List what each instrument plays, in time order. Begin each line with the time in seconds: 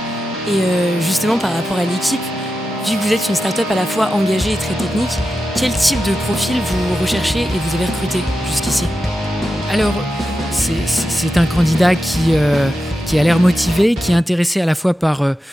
Already playing: overdriven electric guitar D#2 A#2 D#3 G3 A#3 D#4
0.34 overdriven electric guitar D#2 A#2 D#3 G3 A#3 D#4
1.29 overdriven electric guitar C3 G3 C4 D#4 G4
1.89 overdriven electric guitar C3 G3 C4 D#4 G4
2.87 overdriven electric guitar G#2 D#3 G#3 C4 D#4
3.46 overdriven electric guitar G#2 D#3 G#3 C4 D#4
4.41 picked electric bass D#1, overdriven electric guitar D#2 A#2 D#3 G3 A#3 D#4, kick, crash
4.60 picked electric bass D#1, crash
4.79 picked electric bass D#1, snare, crash
4.99 picked electric bass D#1, overdriven electric guitar D#2 A#2 D#3 G3 A#3 D#4, crash
5.18 picked electric bass D#1, kick, crash
5.37 crash
5.56 picked electric bass D#1, snare, crash
5.76 picked electric bass D#1, kick, crash
5.94 picked electric bass D#1, overdriven electric guitar D#2 A#2 D#3 G3 A#3 D#4, kick, crash
6.14 picked electric bass D#1, crash
6.33 picked electric bass D#1, snare, crash
6.53 picked electric bass D#1, overdriven electric guitar D#2 A#2 D#3 G3 A#3 D#4, crash
6.72 picked electric bass D#1, kick, crash
6.91 picked electric bass D#1, crash
7.11 picked electric bass D#1, snare, crash
7.30 picked electric bass D#1, kick, crash
7.50 picked electric bass C2, overdriven electric guitar C3 G3 C4 D#4 G4, kick, crash
7.68 picked electric bass C2, crash
7.87 picked electric bass C2, snare, crash
8.07 picked electric bass C2, overdriven electric guitar C3 G3 C4 D#4 G4, crash
8.27 picked electric bass C2, kick, crash
8.48 crash
8.65 picked electric bass C2, snare, crash
8.85 picked electric bass G1, kick, crash
9.04 picked electric bass G#1, overdriven electric guitar G#2 D#3 G#3 C4 D#4, kick, crash
9.23 picked electric bass G#1, crash
9.42 picked electric bass G#1, snare, crash
9.61 picked electric bass G#1, overdriven electric guitar G#2 D#3 G#3 C4 D#4, crash
9.80 picked electric bass C#2, overdriven electric guitar C#3 G#3 C#4 F4 G#4, kick, snare
9.99 picked electric bass C#2
10.19 picked electric bass C#2, snare
10.38 picked electric bass D2, overdriven electric guitar C#3 G#3 C#4 F4 G#4, snare
10.59 picked electric bass D#1, overdriven electric guitar D#2 A#2 D#3, kick, open hi-hat
10.78 picked electric bass D#1, overdriven electric guitar D#2 A#2 D#3, kick, open hi-hat
10.98 picked electric bass D#1, overdriven electric guitar D#2 A#2 D#3, snare, open hi-hat
11.17 picked electric bass D#1, overdriven electric guitar D#2 A#2 D#3, open hi-hat
11.36 picked electric bass D#1, overdriven electric guitar D#2 A#2 D#3, kick, open hi-hat
11.55 picked electric bass D#1, overdriven electric guitar D#2 A#2 D#3, kick, open hi-hat
11.75 picked electric bass D#1, overdriven electric guitar D#2 A#2 D#3, snare, open hi-hat
11.94 picked electric bass D#1, overdriven electric guitar D#2 A#2 D#3, open hi-hat
12.14 picked electric bass D#1, overdriven electric guitar D#2 A#2 D#3, kick, open hi-hat
12.34 picked electric bass D#1, overdriven electric guitar D#2 A#2 D#3, kick, open hi-hat
12.53 picked electric bass D#1, overdriven electric guitar D#2 A#2 D#3, snare, open hi-hat
12.72 picked electric bass D#1, overdriven electric guitar D#2 A#2 D#3, open hi-hat
12.90 picked electric bass G#1, overdriven electric guitar D#2 A#2 D#3, kick, open hi-hat
13.09 picked electric bass D#1, overdriven electric guitar D#2 A#2 D#3, kick, open hi-hat
13.29 picked electric bass D#1, overdriven electric guitar D#2 A#2 D#3, snare, open hi-hat
13.48 picked electric bass C#2, overdriven electric guitar D#2 A#2 D#3, open hi-hat
13.67 picked electric bass D#1, overdriven electric guitar D#2 A#2 D#3 G3 A#3 D#4, kick, snare
13.97 picked electric bass D#1, overdriven electric guitar D#2 A#2 D#3 G3 A#3 D#4, kick, crash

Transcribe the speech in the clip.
Et justement, par rapport à l'équipe, vu que vous êtes une startup à la fois engagée et très technique, quel type de profil vous recherchez et vous avez recruté jusqu'ici? Alors, c'est un candidat qui, euh, qui a l'air motivé, qui est intéressé à la fois par euh,